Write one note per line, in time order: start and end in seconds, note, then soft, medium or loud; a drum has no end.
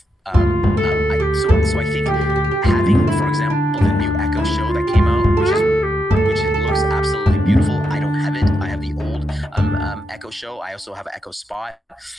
0.32 0.58 D2 medium
0.32 0.73 F4 medium
0.32 0.77 F4 medium
0.32 frame drum medium
0.32 darbuka dum medium
0.63 1.37 D2 medium
0.63 darbuka dum medium
0.63 frame drum medium
0.77 1.19 A4 medium
0.77 1.23 A4 medium
0.92 darbuka tek medium
0.92 frame drum medium
1.07 darbuka ka soft
1.20 1.48 G4 medium
1.20 1.53 G4 medium
1.49 2.48 D2 medium
1.49 2.05 A4 medium
1.49 2.10 A4 medium
1.49 darbuka dum medium
1.49 frame drum medium
1.65 darbuka ka soft
1.78 darbuka ka soft
2.06 2.13 G4 medium
2.06 2.65 G4 medium
2.06 darbuka tek medium
2.06 frame drum medium
2.14 2.20 G4 medium
2.21 2.28 G4 medium
2.30 2.35 G4 soft
2.36 2.43 G4 medium
2.44 2.50 G4 medium
2.51 2.59 G4 medium
2.64 2.94 D2 medium
2.64 3.07 F4 medium
2.64 3.10 F4 medium
2.64 darbuka dum medium
2.64 frame drum medium
2.93 3.68 D3 medium
2.93 darbuka dum medium
2.93 frame drum medium
3.07 3.52 E4 medium
3.07 3.54 E4 medium
3.22 darbuka tek medium
3.22 frame drum medium
3.36 darbuka ka soft
3.50 3.76 D4 medium
3.50 3.80 D4 medium
3.78 4.80 D2 medium
3.78 4.39 D4 medium
3.78 4.42 D4 medium
3.78 darbuka dum medium
3.78 frame drum medium
3.95 darbuka ka soft
4.09 darbuka ka soft
4.37 4.87 E4 medium
4.37 4.70 E4 medium
4.37 darbuka tek medium
4.37 frame drum medium
4.69 4.97 F4 medium
4.87 4.93 G4 medium
4.94 5.20 D2 medium
4.94 5.37 F4 medium
4.94 darbuka dum medium
4.94 frame drum medium
4.99 5.43 F4 medium
5.24 5.99 D2 medium
5.24 darbuka dum medium
5.24 frame drum medium
5.37 6.06 A4 medium
5.42 5.85 A4 medium
5.53 darbuka tek medium
5.53 frame drum medium
5.83 6.16 G4 medium
6.10 7.10 D2 medium
6.10 6.15 A4 medium
6.10 6.73 A4 medium
6.10 darbuka dum medium
6.10 frame drum medium
6.16 6.24 A4 medium
6.25 6.31 A4 medium
6.25 darbuka ka soft
6.32 6.37 A4 medium
6.39 6.46 A4 medium
6.39 darbuka ka soft
6.47 6.53 A4 medium
6.54 6.63 A4 medium
6.67 7.26 G4 medium
6.67 darbuka tek medium
6.67 frame drum medium
6.71 7.31 G4 medium
7.26 7.54 D2 medium
7.26 9.25 D4 medium
7.26 9.31 D4 medium
7.26 darbuka dum medium
7.26 frame drum medium
7.54 8.29 D3 medium
7.54 darbuka dum medium
7.54 frame drum medium
7.84 darbuka tek medium
7.84 frame drum medium
8.00 darbuka ka soft
8.13 darbuka ka soft
8.28 darbuka ka soft
8.41 9.41 D2 medium
8.41 darbuka dum medium
8.41 frame drum medium
8.57 darbuka ka soft
8.71 darbuka ka soft
8.86 darbuka ka soft
9.00 darbuka tek soft
9.00 frame drum medium
9.14 darbuka ka medium
9.29 darbuka tek medium
9.43 darbuka ka medium
9.57 9.86 D2 medium
9.57 9.85 D4 medium
9.57 9.87 D4 medium
9.57 darbuka dum medium
9.57 frame drum medium